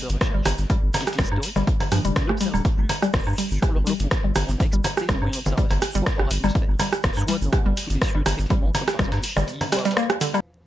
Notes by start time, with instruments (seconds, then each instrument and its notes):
0.09 sub bass G1, snare, closed hi-hat, shaker
0.21 kick, cross-stick, snare, closed hi-hat, shaker
0.34 sub bass G1, synth arpeggio sound G3
0.45 sub bass G1, cross-stick, closed hi-hat, open hi-hat, low conga, low woodblock, shaker
0.58 sub bass G1, snare, shaker
0.70 synth arpeggio sound G3, kick, closed hi-hat, shaker
0.83 sub bass G1
0.94 snare, closed hi-hat, open hi-hat, low conga, low woodblock, shaker
1.01 snare, closed hi-hat
1.07 cross-stick, snare, closed hi-hat, shaker
1.13 snare, closed hi-hat
1.18 sub bass G1, synth arpeggio sound G3, kick, cross-stick, snare, closed hi-hat, shaker
1.32 sub bass G2, low woodblock
1.43 closed hi-hat, open hi-hat, shaker
1.56 sub bass G1, synth arpeggio sound G3, snare, low conga, shaker
1.67 kick, closed hi-hat, shaker
1.80 closed hi-hat, open hi-hat, low conga, low woodblock
1.92 sub bass G2, synth arpeggio sound F3, cross-stick, closed hi-hat, open hi-hat, shaker
2.05 sub bass F1, synth arpeggio sound G3, closed hi-hat, shaker
2.16 kick, cross-stick, snare, closed hi-hat, shaker
2.29 synth arpeggio sound A3, cross-stick
2.41 synth arpeggio sound G3, closed hi-hat, open hi-hat, shaker
2.54 sub bass D1, synth arpeggio sound G3, low woodblock, shaker
2.65 kick, closed hi-hat, shaker
2.78 sub bass G1
2.89 closed hi-hat, open hi-hat, low conga, low woodblock, shaker
3.02 synth arpeggio sound G3, cross-stick, closed hi-hat, shaker
3.13 sub bass G1, kick, cross-stick, snare, closed hi-hat, shaker
3.27 sub bass G2, low woodblock
3.38 synth arpeggio sound G3, closed hi-hat, open hi-hat, shaker
3.51 sub bass G1, shaker
3.62 kick, cross-stick, closed hi-hat, shaker
3.75 sub bass G1
3.87 synth arpeggio sound G3, closed hi-hat, open hi-hat, shaker
3.99 sub bass G1, snare, closed hi-hat, shaker
4.11 kick, cross-stick, snare, closed hi-hat, shaker
4.24 sub bass G1, synth arpeggio sound G3
4.35 sub bass G1, cross-stick, closed hi-hat, open hi-hat, low conga, low woodblock, shaker
4.49 sub bass G1, snare, shaker
4.60 kick, closed hi-hat, shaker
4.73 sub bass G1, synth arpeggio sound G3
4.84 closed hi-hat, open hi-hat, low conga, low woodblock, shaker
4.97 cross-stick, snare, shaker
5.08 sub bass G1, synth arpeggio sound G3, kick, cross-stick, snare, closed hi-hat, shaker
5.22 sub bass G2, low woodblock
5.33 closed hi-hat, open hi-hat, shaker
5.45 sub bass G1, snare, low conga, shaker
5.58 synth arpeggio sound G3, kick, closed hi-hat, shaker
5.71 sub bass G1, closed hi-hat, open hi-hat, low conga, low woodblock
5.82 cross-stick, closed hi-hat, open hi-hat, shaker
5.95 sub bass G1, synth arpeggio sound G3, closed hi-hat, shaker
6.06 kick, cross-stick, snare, closed hi-hat, shaker
6.19 sub bass G1, cross-stick
6.31 sub bass G1, closed hi-hat, open hi-hat, shaker
6.43 sub bass G1, synth arpeggio sound G3, low woodblock, shaker
6.55 kick, closed hi-hat, shaker
6.68 sub bass G1
6.79 synth arpeggio sound G3, closed hi-hat, open hi-hat, low conga, low woodblock, shaker
6.93 cross-stick, closed hi-hat, shaker
7.03 sub bass G1, kick, cross-stick, snare, closed hi-hat, shaker
7.17 sub bass G2, low woodblock
7.28 synth arpeggio sound G3, closed hi-hat, open hi-hat, shaker
7.41 sub bass G1, shaker
7.53 kick, cross-stick, closed hi-hat, shaker
7.66 sub bass G1, synth arpeggio sound G3
7.77 closed hi-hat, open hi-hat, shaker
7.90 sub bass G1, snare, closed hi-hat, shaker
8.01 kick, cross-stick, snare, closed hi-hat, shaker
8.15 sub bass G1, synth arpeggio sound G3
8.26 sub bass G1, cross-stick, closed hi-hat, open hi-hat, low conga, low woodblock, shaker
8.39 sub bass G1, snare, shaker
8.50 synth arpeggio sound G3, kick, closed hi-hat, shaker
8.63 sub bass G1
8.75 snare, closed hi-hat, open hi-hat, low conga, low woodblock, shaker
8.88 cross-stick, snare, closed hi-hat, shaker
8.99 sub bass G1, synth arpeggio sound G3, kick, cross-stick, snare, closed hi-hat, shaker
9.12 sub bass G2, snare, closed hi-hat, low woodblock
9.23 closed hi-hat, open hi-hat, shaker
9.36 sub bass G1, synth arpeggio sound G3, cross-stick, snare, low conga, shaker
9.48 closed hi-hat, shaker
9.61 closed hi-hat, open hi-hat, low conga, low woodblock
9.72 synth arpeggio sound G3, cross-stick, snare, closed hi-hat, open hi-hat, shaker
9.79 snare, closed hi-hat
9.85 synth arpeggio sound G3, snare, closed hi-hat, shaker
9.91 snare, closed hi-hat
9.97 synth arpeggio sound A#3, cross-stick, shaker
10.10 cross-stick, closed hi-hat
10.21 synth arpeggio sound D3, closed hi-hat, open hi-hat, shaker
10.34 synth arpeggio sound G3, low woodblock, shaker